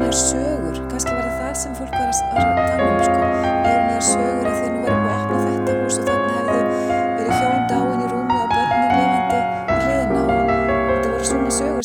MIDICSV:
0, 0, Header, 1, 2, 480
1, 0, Start_track
1, 0, Key_signature, -4, "minor"
1, 0, Tempo, 872093
1, 1308, Time_signature, 12, 3, 24, 8
1, 1784, Tempo, 826446
1, 2744, Tempo, 803213
1, 5144, Tempo, 789474
1, 6904, End_track
2, 0, Start_track
2, 0, Title_t, "Grand piano"
2, 0, Program_c, 0, 0
2, 0, Control_c, 0, 64, 127
2, 0, Note_on_c, 0, 36, 47
2, 0, Note_on_c, 0, 55, 34
2, 0, Note_on_c, 0, 60, 34
2, 0, Note_on_c, 0, 64, 34
2, 0, Note_on_c, 0, 72, 70
2, 583, Note_on_c, 0, 76, 66
2, 585, Note_off_c, 0, 72, 0
2, 1062, Note_on_c, 0, 79, 67
2, 1067, Note_off_c, 0, 76, 0
2, 1273, Note_off_c, 0, 36, 0
2, 1277, Note_off_c, 0, 55, 0
2, 1279, Note_off_c, 0, 60, 0
2, 1282, Note_off_c, 0, 64, 0
2, 1300, Note_on_c, 0, 77, 79
2, 1304, Note_off_c, 0, 79, 0
2, 1308, Note_on_c, 0, 41, 49
2, 1317, Control_c, 0, 64, 0
2, 1410, Control_c, 0, 64, 127
2, 1416, Note_on_c, 0, 75, 67
2, 1422, Note_off_c, 0, 77, 0
2, 1534, Note_on_c, 0, 73, 63
2, 1539, Note_off_c, 0, 41, 0
2, 1541, Note_off_c, 0, 75, 0
2, 1543, Note_on_c, 0, 56, 32
2, 1545, Note_on_c, 0, 60, 32
2, 1547, Note_on_c, 0, 65, 36
2, 1654, Note_on_c, 0, 77, 64
2, 1660, Note_off_c, 0, 73, 0
2, 1772, Note_on_c, 0, 75, 63
2, 1778, Note_off_c, 0, 77, 0
2, 1897, Note_on_c, 0, 79, 60
2, 1901, Note_off_c, 0, 75, 0
2, 2018, Note_on_c, 0, 77, 77
2, 2023, Note_off_c, 0, 79, 0
2, 2242, Note_off_c, 0, 56, 0
2, 2243, Note_off_c, 0, 60, 0
2, 2244, Note_off_c, 0, 65, 0
2, 2263, Note_on_c, 0, 56, 31
2, 2267, Note_on_c, 0, 60, 31
2, 2270, Note_on_c, 0, 65, 33
2, 2487, Note_on_c, 0, 75, 59
2, 2501, Note_off_c, 0, 77, 0
2, 2719, Note_off_c, 0, 56, 0
2, 2721, Note_off_c, 0, 60, 0
2, 2722, Note_off_c, 0, 65, 0
2, 2730, Note_on_c, 0, 73, 68
2, 2734, Note_off_c, 0, 75, 0
2, 2740, Note_on_c, 0, 44, 48
2, 2754, Control_c, 0, 64, 0
2, 2845, Control_c, 0, 64, 127
2, 2975, Note_off_c, 0, 44, 0
2, 2981, Note_on_c, 0, 56, 34
2, 2984, Note_on_c, 0, 60, 34
2, 2986, Note_on_c, 0, 65, 38
2, 3205, Note_on_c, 0, 72, 61
2, 3216, Note_off_c, 0, 73, 0
2, 3446, Note_on_c, 0, 73, 71
2, 3452, Note_off_c, 0, 72, 0
2, 3676, Note_off_c, 0, 56, 0
2, 3678, Note_off_c, 0, 60, 0
2, 3679, Note_off_c, 0, 65, 0
2, 3692, Note_on_c, 0, 75, 59
2, 3695, Note_off_c, 0, 73, 0
2, 3701, Note_on_c, 0, 56, 35
2, 3704, Note_on_c, 0, 60, 35
2, 3705, Note_on_c, 0, 65, 38
2, 3940, Note_on_c, 0, 77, 64
2, 3942, Note_off_c, 0, 75, 0
2, 4164, Note_off_c, 0, 56, 0
2, 4165, Note_off_c, 0, 60, 0
2, 4166, Note_off_c, 0, 65, 0
2, 4171, Note_on_c, 0, 34, 47
2, 4185, Note_off_c, 0, 77, 0
2, 4185, Note_on_c, 0, 78, 71
2, 4198, Control_c, 0, 64, 0
2, 4284, Control_c, 0, 64, 127
2, 4407, Note_off_c, 0, 34, 0
2, 4427, Note_on_c, 0, 54, 33
2, 4431, Note_on_c, 0, 61, 35
2, 4431, Note_on_c, 0, 66, 38
2, 4777, Note_on_c, 0, 82, 67
2, 4778, Note_off_c, 0, 78, 0
2, 4901, Note_off_c, 0, 82, 0
2, 4902, Note_on_c, 0, 80, 78
2, 5023, Note_off_c, 0, 80, 0
2, 5024, Note_on_c, 0, 77, 70
2, 5122, Note_off_c, 0, 54, 0
2, 5123, Note_off_c, 0, 66, 0
2, 5124, Note_off_c, 0, 61, 0
2, 5138, Note_on_c, 0, 78, 70
2, 5144, Note_off_c, 0, 77, 0
2, 5149, Note_on_c, 0, 54, 33
2, 5151, Note_on_c, 0, 61, 31
2, 5153, Note_on_c, 0, 66, 36
2, 5378, Note_on_c, 0, 77, 67
2, 5379, Note_off_c, 0, 78, 0
2, 5597, Note_off_c, 0, 54, 0
2, 5597, Note_off_c, 0, 61, 0
2, 5599, Note_off_c, 0, 66, 0
2, 5614, Note_on_c, 0, 76, 78
2, 5616, Note_off_c, 0, 77, 0
2, 5622, Note_on_c, 0, 36, 49
2, 5627, Control_c, 0, 64, 0
2, 5720, Control_c, 0, 64, 127
2, 5854, Note_off_c, 0, 36, 0
2, 5868, Note_on_c, 0, 58, 37
2, 5870, Note_on_c, 0, 61, 36
2, 5871, Note_on_c, 0, 67, 40
2, 5979, Note_off_c, 0, 76, 0
2, 5981, Note_on_c, 0, 77, 67
2, 6101, Note_on_c, 0, 76, 74
2, 6103, Note_off_c, 0, 77, 0
2, 6223, Note_on_c, 0, 73, 60
2, 6224, Note_off_c, 0, 76, 0
2, 6344, Note_on_c, 0, 72, 61
2, 6346, Note_off_c, 0, 73, 0
2, 6568, Note_off_c, 0, 58, 0
2, 6569, Note_off_c, 0, 61, 0
2, 6570, Note_off_c, 0, 67, 0
2, 6587, Note_off_c, 0, 72, 0
2, 6594, Note_on_c, 0, 58, 36
2, 6596, Note_on_c, 0, 61, 35
2, 6600, Note_on_c, 0, 67, 37
2, 6904, Note_off_c, 0, 58, 0
2, 6904, Note_off_c, 0, 61, 0
2, 6904, Note_off_c, 0, 67, 0
2, 6904, End_track
0, 0, End_of_file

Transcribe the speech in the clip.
nýjar sögur kannski var það það sem fólk var að, var að tala um sko, nýjar og nýjar sögur að því að nú ég búið að opna þetta hús og þannig hefðu verið hjón dáin í rúmi og börnin ja. levandi við hliðina og mm -hmm. þetta voru svona sögur